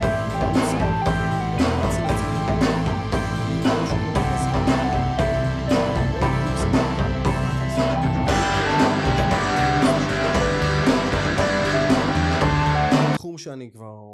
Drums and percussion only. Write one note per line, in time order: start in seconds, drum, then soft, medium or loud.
0.02 kick loud
0.02 open hi-hat medium
0.02 tambourine soft
0.30 tambourine medium
0.41 kick medium
0.54 snare loud
0.54 open hi-hat medium
0.54 tambourine medium
0.79 kick medium
0.79 tambourine soft
1.05 kick loud
1.05 open hi-hat medium
1.05 tambourine medium
1.31 tambourine medium
1.59 snare loud
1.59 open hi-hat soft
1.59 tambourine medium
1.83 kick medium
1.83 snare soft
1.83 tambourine medium
2.09 kick loud
2.09 open hi-hat medium
2.09 tambourine soft
2.35 tambourine medium
2.48 kick medium
2.61 snare loud
2.61 open hi-hat medium
2.61 tambourine medium
2.86 kick medium
2.86 tambourine soft
3.12 kick loud
3.12 open hi-hat medium
3.12 tambourine medium
3.36 tambourine medium
3.62 snare loud
3.62 open hi-hat soft
3.62 tambourine loud
3.89 kick medium
3.89 tambourine medium
4.15 kick loud
4.15 open hi-hat medium
4.15 tambourine soft
4.40 tambourine medium
4.53 kick medium
4.53 snare soft
4.67 snare loud
4.67 open hi-hat medium
4.67 tambourine medium
4.93 kick medium
4.93 tambourine soft
5.19 kick loud
5.19 open hi-hat medium
5.19 tambourine medium
5.44 tambourine medium
5.69 snare loud
5.69 open hi-hat medium
5.69 tambourine medium
5.95 kick medium
5.95 tambourine medium
6.21 kick loud
6.21 open hi-hat medium
6.21 tambourine soft
6.46 tambourine medium
6.60 kick medium
6.73 snare loud
6.73 open hi-hat medium
6.73 tambourine medium
6.99 kick medium
7.25 kick loud
7.25 open hi-hat medium
7.25 tambourine medium
7.51 tambourine medium
7.75 snare medium
7.75 tambourine medium
7.90 high tom medium
8.01 mid tom medium
8.01 tambourine medium
8.15 floor tom medium
8.28 kick loud
8.28 crash loud
8.28 crash medium
8.54 crash medium
8.68 snare soft
8.79 snare loud
8.79 tambourine medium
8.79 crash medium
9.05 kick medium
9.05 crash medium
9.18 kick medium
9.31 kick loud
9.31 crash medium
9.56 crash medium
9.82 snare loud
9.82 tambourine medium
9.82 crash medium
10.09 crash medium
10.21 snare soft
10.35 kick loud
10.35 crash medium
10.61 crash medium
10.86 snare loud
10.86 tambourine medium
10.86 crash medium
11.12 kick medium
11.12 crash medium
11.25 kick medium
11.38 kick loud
11.38 crash medium
11.64 crash medium
11.89 snare loud
11.89 tambourine loud
11.89 crash medium
12.15 crash medium
12.29 snare soft
12.41 kick loud
12.41 crash medium
12.66 crash medium
12.91 snare loud
12.91 tambourine medium
12.91 crash medium